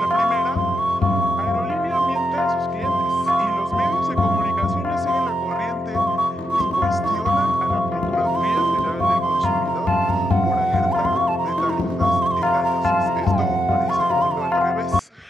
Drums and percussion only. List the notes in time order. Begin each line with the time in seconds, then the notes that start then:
0.11 tabla na
0.56 tabla tin, tabla ge
1.02 tabla tin, tabla ge
1.47 tabla tin, tabla ge
1.70 tabla na
1.92 tabla tin
2.38 tabla na
2.82 tabla tin, tabla ge
3.28 tabla na
3.72 tabla tin, tabla ge
4.18 tabla tin, tabla ge
4.62 tabla tin, tabla ge
4.85 tabla na
5.07 tabla tin
5.51 tabla na
5.95 tabla tin, tabla ge
6.39 tabla te
6.50 tabla te
6.60 tabla ke
6.71 tabla te
6.82 tabla na, tabla ge
7.04 tabla te
7.26 tabla tin, tabla ge
7.70 tabla tin, tabla ge
7.92 tabla na
8.03 tabla ke
8.13 tabla tin
8.57 tabla te
8.68 tabla te
8.79 tabla ke
8.89 tabla te
9.00 tabla tin, tabla ge
9.43 tabla na, tabla ge
9.66 tabla te
9.87 tabla na, tabla ge
10.09 tabla ge
10.31 tabla tin, tabla ge
10.74 tabla tin, tabla ge
10.95 tabla na
11.05 tabla ke
11.15 tabla tin
11.58 tabla te
11.69 tabla te
11.80 tabla ke
11.90 tabla te
12.01 tabla tin, tabla ge
12.43 tabla na
12.85 tabla na, tabla ge
13.06 tabla te
13.27 tabla tin, tabla ge
13.69 tabla tin, tabla ge
13.90 tabla na
14.10 tabla tin
14.52 tabla na
14.93 tabla tin, tabla ge